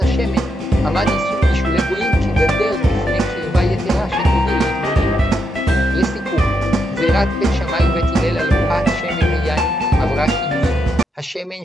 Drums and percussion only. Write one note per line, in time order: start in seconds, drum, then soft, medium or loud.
0.02 kick loud
0.02 ride medium
0.25 ride medium
0.37 snare loud
0.37 ride medium
0.60 snare soft
0.60 ride medium
0.72 kick loud
0.72 ride medium
0.95 snare soft
0.95 ride medium
1.07 snare loud
1.07 ride medium
1.30 snare soft
1.30 ride medium
1.42 kick loud
1.42 ride medium
1.65 ride medium
1.78 snare loud
1.78 ride loud
2.01 snare soft
2.01 ride medium
2.13 kick loud
2.13 ride medium
2.36 kick medium
2.36 snare soft
2.36 ride medium
2.49 snare loud
2.49 ride medium
2.72 snare soft
2.72 ride medium
2.84 kick loud
2.84 ride medium
3.07 ride medium
3.19 snare loud
3.19 ride medium
3.42 ride medium
3.55 kick loud
3.55 snare soft
3.55 ride medium
3.78 snare soft
3.78 ride medium
3.89 snare loud
3.89 ride medium
4.13 ride medium
4.25 kick loud
4.25 ride medium
4.48 ride medium
4.60 snare loud
4.60 ride medium
4.84 snare soft
4.84 ride medium
4.96 kick loud
4.96 snare soft
4.96 ride medium
5.19 kick medium
5.19 ride medium
5.32 snare loud
5.32 ride medium
5.55 snare soft
5.55 ride medium
5.67 kick loud
5.67 crash loud
5.90 ride medium
6.02 snare loud
6.02 ride medium
6.25 snare soft
6.25 ride medium
6.38 kick loud
6.38 snare soft
6.38 ride medium
6.61 snare soft
6.61 ride medium
6.73 snare loud
6.73 ride medium
6.96 snare soft
6.96 ride medium
7.09 kick loud
7.09 ride medium
7.32 ride medium
7.44 snare loud
7.44 ride loud
7.67 snare soft
7.67 ride medium
7.80 kick loud
7.80 ride medium
8.03 kick medium
8.03 ride medium
8.15 snare loud
8.15 ride medium
8.39 snare soft
8.39 ride medium
8.51 kick loud
8.51 ride medium
8.74 ride medium
8.87 snare loud
8.87 ride medium
9.10 snare soft
9.10 ride medium
9.22 kick loud
9.22 ride medium
9.45 snare soft
9.45 ride medium
9.57 snare loud
9.57 ride medium
9.80 snare soft
9.80 ride medium
9.92 kick loud
9.92 ride medium
10.15 ride medium
10.27 snare loud
10.27 ride medium
10.51 ride medium
10.63 kick loud
10.63 snare soft
10.63 ride medium
10.86 kick medium
10.86 snare soft
10.86 ride medium
10.99 snare loud
10.99 ride medium